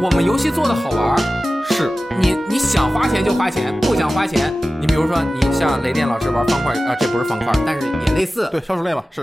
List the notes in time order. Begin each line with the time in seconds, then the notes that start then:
Already playing: B4
0.11 A#1 C#4 F4 G#4 A#4, kick, closed hi-hat
0.38 C#2 B4, closed hi-hat
0.52 F2
0.65 A#3 C#5, closed hi-hat
0.91 G#1 C#4 F4 G#4 A#4 D#5, closed hi-hat
1.17 A#1 F5, snare, closed hi-hat
1.44 C#4 D#5, closed hi-hat
1.70 F4 C#5, snare, closed hi-hat
1.97 B4, closed hi-hat
2.11 A#2
2.23 D#4 A#4, kick, closed hi-hat
2.50 C#4 B4, closed hi-hat
2.63 C#2
2.76 G#1 D#4, kick, closed hi-hat
3.03 F#1 B3 D#4 F#4 A#4, closed hi-hat
3.29 B3, closed hi-hat
3.56 G#2 F#4, closed hi-hat
3.83 G#1 B3 D#4 F#4 A#4, snare, closed hi-hat
3.97 D#2
4.09 D#4, snare, closed hi-hat
4.36 F#1 F4, snare, closed hi-hat
4.62 D#2, closed hi-hat
4.89 D#4 A#4, kick, closed hi-hat
5.15 C#2 C#4 B4, closed hi-hat
5.42 A#1 C#4 F4 G#4 A#4, kick, closed hi-hat
5.69 C#2, closed hi-hat
5.82 F2
5.94 A#3 C#5, closed hi-hat
6.21 G#1 F4 D#5, closed hi-hat
6.48 A#1 F5, snare, closed hi-hat
6.74 C#4 F#5, closed hi-hat
7.01 F4 F5, snare, closed hi-hat
7.28 closed hi-hat
7.41 A#2
7.54 D#4 C#5, kick, closed hi-hat
7.81 C#4 B4, closed hi-hat
7.94 D#2
8.07 G#1 D#4, kick, closed hi-hat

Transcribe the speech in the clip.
我们游戏做的好玩儿，是你你想花钱就花钱，不想花钱，你比如说你像雷电老师玩方块啊，这不是方块，但是也类似，对消除类嘛，是。